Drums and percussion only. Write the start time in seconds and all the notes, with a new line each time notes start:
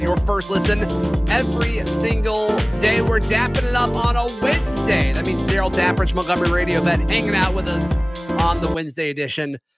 0.07 closed hi-hat
0.17 kick, closed hi-hat
0.41 closed hi-hat, open hi-hat
0.55 closed hi-hat, high conga
0.65 kick, snare, clap, closed hi-hat, open hi-hat
0.89 closed hi-hat, open hi-hat
1.03 snare, closed hi-hat, low conga
1.14 kick, closed hi-hat
1.27 snare, clap, closed hi-hat
1.38 closed hi-hat, open hi-hat, high conga
1.52 open hi-hat
1.62 kick, snare, clap, closed hi-hat
1.86 snare, closed hi-hat, open hi-hat
1.93 closed hi-hat
2.00 closed hi-hat
2.10 kick, closed hi-hat
2.35 closed hi-hat, open hi-hat
2.49 snare, closed hi-hat, high conga
2.59 kick, snare, clap, closed hi-hat
2.83 closed hi-hat, open hi-hat
2.96 snare, closed hi-hat, low conga
3.07 kick, closed hi-hat
3.21 snare, closed hi-hat
3.31 closed hi-hat, open hi-hat, high conga
3.45 closed hi-hat
3.55 kick, snare, clap, closed hi-hat, open hi-hat
3.80 closed hi-hat, open hi-hat
3.87 closed hi-hat
3.94 closed hi-hat
4.04 kick, closed hi-hat
4.28 closed hi-hat, open hi-hat
4.42 closed hi-hat, high conga
4.52 kick, snare, clap, closed hi-hat, open hi-hat
4.77 closed hi-hat, open hi-hat
4.90 snare, closed hi-hat, low conga
5.00 kick, closed hi-hat
5.15 snare, clap, closed hi-hat
5.25 closed hi-hat, open hi-hat, high conga
5.39 open hi-hat
5.49 kick, snare, clap, closed hi-hat
5.73 snare, closed hi-hat, open hi-hat
5.80 closed hi-hat
5.87 closed hi-hat
5.97 kick, closed hi-hat
6.22 closed hi-hat, open hi-hat
6.36 snare, closed hi-hat, high conga
6.45 kick, snare, clap, closed hi-hat
6.69 closed hi-hat, open hi-hat
6.83 snare, closed hi-hat, low conga
6.94 kick, closed hi-hat
7.08 snare, closed hi-hat
7.18 closed hi-hat, open hi-hat, high conga
7.33 closed hi-hat
7.42 kick, snare, clap, closed hi-hat, open hi-hat
7.67 closed hi-hat, open hi-hat
7.74 closed hi-hat
7.81 closed hi-hat
7.91 kick, closed hi-hat
8.15 closed hi-hat, open hi-hat
8.29 closed hi-hat, high conga
8.39 kick, snare, clap, closed hi-hat, open hi-hat
8.64 closed hi-hat, open hi-hat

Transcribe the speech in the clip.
your first listen every single day. We're dapping it up on a Wednesday. That means Darrell Dapprich, Montgomery Radio vet, hanging out with us on the Wednesday edition